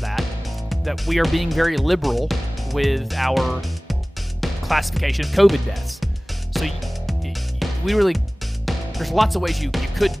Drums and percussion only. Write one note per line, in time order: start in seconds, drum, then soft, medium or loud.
0.05 closed hi-hat medium
0.18 kick loud
0.18 snare loud
0.18 closed hi-hat medium
0.32 closed hi-hat soft
0.45 open hi-hat medium
0.58 closed hi-hat medium
0.71 kick loud
0.71 closed hi-hat medium
0.85 closed hi-hat soft
0.98 open hi-hat loud
1.11 closed hi-hat medium
1.25 kick loud
1.25 snare loud
1.25 closed hi-hat medium
1.38 closed hi-hat soft
1.51 open hi-hat medium
1.64 closed hi-hat medium
1.78 kick loud
1.78 closed hi-hat medium
1.91 closed hi-hat soft
2.04 open hi-hat loud
2.17 closed hi-hat medium
2.31 kick loud
2.31 snare loud
2.31 closed hi-hat medium
2.44 closed hi-hat soft
2.57 open hi-hat medium
2.71 closed hi-hat medium
2.84 kick loud
2.84 closed hi-hat medium
2.97 closed hi-hat soft
3.10 open hi-hat loud
3.24 closed hi-hat medium
3.37 kick loud
3.37 snare loud
3.37 closed hi-hat soft
3.50 closed hi-hat soft
3.63 open hi-hat medium
3.77 closed hi-hat medium
3.90 kick loud
3.90 closed hi-hat medium
4.03 closed hi-hat soft
4.17 open hi-hat loud
4.30 closed hi-hat medium
4.43 kick loud
4.43 snare loud
4.43 closed hi-hat soft
4.56 closed hi-hat soft
4.70 open hi-hat medium
4.83 closed hi-hat medium
4.96 kick loud
4.96 closed hi-hat medium
5.10 closed hi-hat soft
5.23 open hi-hat loud
5.36 closed hi-hat medium
5.49 kick loud
5.49 snare loud
5.49 closed hi-hat soft
5.63 closed hi-hat soft
5.76 open hi-hat medium
5.89 closed hi-hat medium
6.02 kick loud
6.02 closed hi-hat medium
6.16 closed hi-hat soft
6.29 open hi-hat loud
6.42 closed hi-hat soft
6.56 kick loud
6.56 snare loud
6.56 closed hi-hat soft
6.69 closed hi-hat soft
6.82 open hi-hat medium
6.95 closed hi-hat medium
7.09 kick loud
7.09 closed hi-hat medium
7.22 closed hi-hat soft
7.35 open hi-hat loud
7.49 closed hi-hat medium
7.62 kick loud
7.62 snare loud
7.62 closed hi-hat medium
7.75 closed hi-hat soft
7.88 open hi-hat medium
8.02 closed hi-hat medium
8.15 kick loud
8.15 closed hi-hat medium
8.28 closed hi-hat soft
8.41 open hi-hat loud
8.55 closed hi-hat medium
8.68 kick loud
8.68 snare loud
8.68 closed hi-hat medium
8.81 closed hi-hat soft
8.94 open hi-hat medium
9.08 closed hi-hat medium
9.21 kick loud
9.21 closed hi-hat medium
9.34 closed hi-hat soft
9.47 open hi-hat loud
9.61 closed hi-hat medium
9.74 kick loud
9.74 snare loud
9.74 closed hi-hat medium
9.87 closed hi-hat soft
10.01 open hi-hat loud
10.14 closed hi-hat medium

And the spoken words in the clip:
that, that we are being very liberal with our classification of COVID deaths. So we really there's lots of ways you, you could